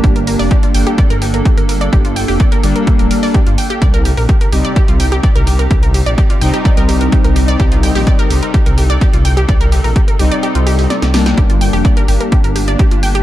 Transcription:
<<
  \new Staff \with { instrumentName = "Synth arpeggio sound" } { \time 4/4 \key c \dorian \tempo 4 = 127 g'16 bes'16 bes'16 d''16 g'16 f'16 g''16 g'16 d''16 bes'16 g'16 bes'16 g'16 bes'16 bes'16 d''16 | g'16 f'16 g''16 g'16 d''16 bes'16 g'16 bes'16 g'16 bes'16 bes'16 d''16 g'16 f'16 g''16 g'16 | d''16 bes'16 g'16 bes'16 g'16 bes'16 g'16 d''16 g'16 f'16 g''16 g'16 d''16 bes'16 g'16 bes'16 | g'16 bes'16 g'16 d''16 g'16 f'16 g''16 g'16 d''16 bes'16 g'16 bes'16 g'16 bes'16 g'16 d''16 |
g'16 f'16 g''16 g'16 d''16 bes'16 g'16 bes'16 g'16 bes'16 g'16 d''16 g'16 f'16 g''16 g'16 | d''16 bes'16 g'16 bes'16 g'16 bes'16 g'16 d''16 g'16 f'16 g'16 g'16 d''16 g'16 g'16 g''16 | g'16 f'16 g''16 g'16 d''16 bes'16 g'16 bes'16 g'16 bes'16 g'16 d''16 g'16 f'16 g''16 g'16 | }
  \new Staff \with { instrumentName = "Ambient pad" } { \time 4/4 \key c \dorian << { a'1~ | a'1 | g'1~ | g'1 |
a'1~ | a'1 | g'1 | } \\ { <bes d'>1~ | <bes d'>1 | <c c' ees'>1~ | <c c' ees'>1~ |
<c c' ees'>1~ | <c c' ees'>1 | <bes d'>1 | } >> }
  \new Staff \with { instrumentName = "Analog polysynth" } { \time 4/4 \key c \dorian <g bes d'>4. <g bes d'>8 r2 | r4. <g bes d'>4~ <g bes d'>16 <g bes d'>8 r8. | r4. <g c' ees'>8 r2 | r4. <g c' ees'>2~ <g c' ees'>8~ |
<g c' ees'>4. <g c' ees'>8 r2 | r4. <g c' ees'>4~ <g c' ees'>16 <g c' ees'>8 r16 <g bes d'>8~ | <g bes d'>4. <g bes d'>8 r2 | }
  \new Staff \with { instrumentName = "Detuned saw bass" } { \clef bass \time 4/4 \key c \dorian g,,8. f,,16 r8 g,,16 r8 g,,8. r16 g,,8. | g,,8. f,,16 r8 g,,16 r8 d,,16 r8. g,,16 r8 | c,8. bes,,16 r8 c,16 r8 c,8. r16 c,8. | c,8. bes,,16 r8 c,16 r8 c,8. r16 c,8. |
c,8. bes,,16 r8 c,16 r8 c,8. r16 c,8. | c,8. bes,,16 r8 c,16 r8 c,8. r16 c,8. | g,,8. f,,16 r8 g,,16 r8 g,,8. r16 g,,8. | }
  \new DrumStaff \with { instrumentName = "Drums" } \drummode { \time 4/4 <hh bd>16 hh16 hho16 hho16 <hh bd>16 hh16 hho16 hh16 <hh bd>16 hh16 hho16 hh16 <hh bd>16 hh16 hho16 hh16 | <hh bd>16 hh16 hho16 hho16 <hh bd>16 hh16 hho16 hh16 <hh bd>16 hh16 hho16 hho16 <hh bd>16 hh16 hho16 hh16 | <hh bd>16 hh16 hho16 hho16 <hh bd>16 hh16 hho16 hh16 <hh bd>16 hh16 hho16 hh16 <hh bd>16 hh16 hho16 hh16 | <hh bd>16 hh16 hho16 hh16 <hh bd>16 hh16 hho16 hh16 <hh bd>16 hh16 hho16 hh16 <hh bd>16 hh16 hho16 hh16 |
<hh bd>16 hh16 hho16 hho16 <hh bd>16 hh16 hho16 hh16 <hh bd>16 hh16 hho16 hh16 <hh bd>16 hh16 hho16 hh16 | <hh bd>16 hh16 hho16 hho16 <hh bd>16 hh16 hho16 hh16 hh16 hh16 hho16 hho16 <hh sn>16 <hh sn>16 <hho sn>16 <hh sn>16 | <hh bd>16 hh16 hho16 hho16 <hh bd>16 hh16 hho16 hh16 <hh bd>16 hh16 hho16 hh16 <hh bd>16 hh16 hho16 hh16 | }
>>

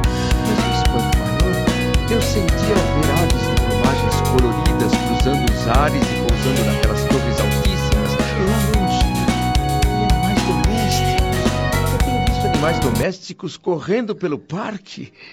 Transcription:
<<
  \new Staff \with { instrumentName = "Lead electric guitar" } { \time 4/4 \key b \major \tempo 4 = 110 r4 fis''4 dis''4 b'4 | cis''8 dis''8 cis''8 b'2 r8 | r4 fis''4 dis''8 cis''8 b'4 | cis''8 dis''8 cis''8 b'2 r8 |
fis''8 gis''8 fis''8 fis''8 fis''4 gis''8 fis''8~ | fis''8. dis''8. e''8 fis''8 fis''4 r8 | }
  \new Staff \with { instrumentName = "Grand piano" } { \time 4/4 \key b \major <b dis' fis' b'>8 <b dis' fis' b'>8 <b dis' fis' ais'>8 <b dis' fis' ais'>8 <b dis' fis' b'>8 <b dis' fis' ais'>8 <b dis' fis' cis''>8 <b cis' fis' b'>8~ | <b cis' fis' b'>8 <b cis' fis' b'>8 <b cis' fis' cis''>8 <b cis' fis' b'>8 <b cis' fis' ais'>8 <b cis' fis' b'>8 <b cis' fis' ais'>8 <b cis' fis' gis'>8 | <b dis' fis' b'>8 <b dis' fis' b'>8 <b dis' fis' b'>8 <b dis' fis' cis''>8 <b dis' fis' b'>8 <b dis' fis' b'>8 <b dis' fis' b'>8 <cis' eis' gis' cis''>8~ | <cis' eis' gis' cis''>8 <cis' eis' gis' cis''>8 <cis' eis' gis' cis''>8 <cis' eis' gis' cis''>8 <cis' eis' gis' cis''>8 <cis' eis' gis' cis''>8 <cis' eis' gis' dis''>8 <cis' eis' gis' cis''>8 |
<b dis' fis' b'>8 <b dis' fis' cis''>8 <b dis' fis' b'>8 <b dis' fis' cis''>8 <b dis' fis' b'>8 <b dis' fis' b'>8 <b dis' fis' b'>8 <b cis' fis' b'>8~ | <b cis' fis' b'>8 <b cis' fis' cis''>8 <b cis' fis' b'>8 <b cis' fis' ais'>8 <b cis' fis' b'>8 <b cis' fis' b'>8 <b cis' fis' ais'>8 <b cis' fis' b'>8 | }
  \new Staff \with { instrumentName = "Grand piano" } { \clef bass \time 4/4 \key b \major r2. r8 cis8~ | cis4 r2. | <b, fis>4. r2 <cis gis>8~ | <cis gis>4 r2. |
<b, fis>4. r2 cis8~ | cis4 r2. | }
  \new Staff \with { instrumentName = "French horn section" } { \time 4/4 \key b \major <dis dis'>2 r8 <fis fis'>8 r8 <e e'>8~ | <e e'>2.~ <e e'>8 r8 | <dis dis'>4 r8 <fis fis'>4. r8 <gis gis'>8~ | <gis gis'>2.~ <gis gis'>8 r8 |
<fis fis'>4 r8 <gis gis'>4. r8 <fis fis'>8~ | <fis fis'>2~ <fis fis'>8 r8 <e e'>8 r8 | }
  \new Staff \with { instrumentName = "Fingered electric bass" } { \clef bass \time 4/4 \key b \major b,,8 b,,8 b,,8 cis,8 b,,8 b,,8 b,,8 fis,,8~ | fis,,8 fis,,8 fis,,8 fis,,8 fis,,8 fis,,8 fis,,8 fis,,8 | b,,8 b,,8 b,,8 r8 b,,8 b,,8 b,,8 cis,8~ | cis,8 cis,8 cis,8 cis,8 cis,8 cis,8 cis,8 cis,8 |
b,,8 b,,8 b,,8 cis,8 b,,8 b,,8 b,,8 fis,,8~ | fis,,8 fis,,8 fis,,8 fis,,8 fis,,8 fis,,8 fis,,8 fis,,8 | }
  \new DrumStaff \with { instrumentName = "Drums" } \drummode { \time 4/4 <cymc bd>16 hh16 <hh bd>16 <hh sn>16 sn16 hh16 <hh bd>16 hh16 <hh bd>16 hh16 <hh bd>16 hh16 sn16 hh16 <hh bd>16 hh16 | hh16 hh16 <hh bd>16 <hh sn>16 sn8 hh16 hh16 <hh bd>16 hh16 <hh bd>16 hh16 sn16 hh16 hh16 hh16 | <hh bd>16 hh16 <hh bd>16 hh16 sn16 hh16 <hh bd>16 hh16 <hh bd>16 hh16 <hh bd>16 hh16 sn16 hh16 <cymc bd>16 hh16 | hh16 hh16 <hh bd>16 hh16 sn8 hh16 hh16 <hh bd>16 hh16 <hh bd>16 hh16 sn8 hho16 hh16 |
<hh bd>16 hh16 <hh bd>16 <hh sn>16 sn16 hh16 <hh bd>16 hh16 <hh bd>8 <hh bd>16 hh16 sn16 hh16 <cymc bd>16 hh16 | hh16 hh16 <hh bd>16 <hh sn>16 sn8 hh16 hh16 <hh bd>8 <hh bd>16 hh16 sn16 hh16 hh16 hh16 | }
>>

